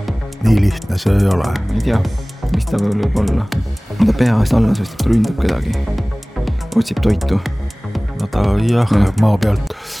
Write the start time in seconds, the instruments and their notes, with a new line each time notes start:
0.08 analog synth bass C#2, kick
0.21 synth arpeggio sound C#3
0.33 closed hi-hat
0.46 analog synth bass G#1, synth arpeggio sound B2, closed hi-hat
0.57 kick
0.70 synth arpeggio sound E3, closed hi-hat
0.82 closed hi-hat
0.95 closed hi-hat
1.06 synth arpeggio sound C#3, kick, closed hi-hat
1.20 closed hi-hat
1.31 synth arpeggio sound C#3, closed hi-hat
1.44 synth arpeggio sound B2, closed hi-hat
1.55 synth arpeggio sound E3, finger snap, kick
1.69 analog synth bass G#1, closed hi-hat
1.80 analog synth bass B1, closed hi-hat
1.93 analog synth bass F#2, synth arpeggio sound C#3, closed hi-hat
2.05 analog synth bass C#2, kick, crash
2.18 synth arpeggio sound C#3
2.29 closed hi-hat
2.42 analog synth bass G#1, synth arpeggio sound B2
2.54 kick
2.67 synth arpeggio sound E3, closed hi-hat
2.78 closed hi-hat
2.92 closed hi-hat
3.03 synth arpeggio sound C#3, kick
3.16 analog synth bass E2, closed hi-hat
3.28 analog synth bass C#2, synth arpeggio sound C#3, closed hi-hat
3.52 synth arpeggio sound C#3, finger snap, kick
3.65 analog synth bass C#2
3.77 closed hi-hat
3.90 synth arpeggio sound G#2
4.01 analog synth bass C#2, kick
4.15 synth arpeggio sound C#3
4.26 closed hi-hat
4.39 analog synth bass G#1, synth arpeggio sound B2
4.51 kick
4.64 synth arpeggio sound E3
4.75 closed hi-hat
4.89 closed hi-hat
5.00 synth arpeggio sound C#3, kick, closed hi-hat
5.13 closed hi-hat
5.24 synth arpeggio sound C#3, closed hi-hat
5.38 analog synth bass C#2
5.49 synth arpeggio sound C#3, finger snap, kick
5.62 closed hi-hat
5.73 analog synth bass C#2, closed hi-hat
5.87 analog synth bass G#1, synth arpeggio sound G#2
5.98 analog synth bass C#2, kick
6.11 synth arpeggio sound C#3
6.23 closed hi-hat
6.36 analog synth bass G#1, synth arpeggio sound B2
6.47 kick
6.61 synth arpeggio sound E3, closed hi-hat
6.72 closed hi-hat
6.85 closed hi-hat
6.97 synth arpeggio sound C#3, kick
7.10 analog synth bass E2, closed hi-hat
7.21 analog synth bass C#2, synth arpeggio sound C#3, closed hi-hat
7.46 synth arpeggio sound C#3, finger snap, kick
7.59 analog synth bass C#2
7.70 closed hi-hat
7.84 synth arpeggio sound G#2
7.95 analog synth bass C#2, kick
8.08 synth arpeggio sound C#3
8.20 closed hi-hat
8.33 analog synth bass G#1, synth arpeggio sound B2, closed hi-hat
8.44 kick
8.57 synth arpeggio sound E3
8.69 closed hi-hat
8.82 closed hi-hat
8.93 synth arpeggio sound C#3, kick, closed hi-hat
9.07 closed hi-hat
9.18 synth arpeggio sound D#3, closed hi-hat
9.43 synth arpeggio sound G#3, finger snap, kick
9.56 analog synth bass G#1, synth arpeggio sound C#3, closed hi-hat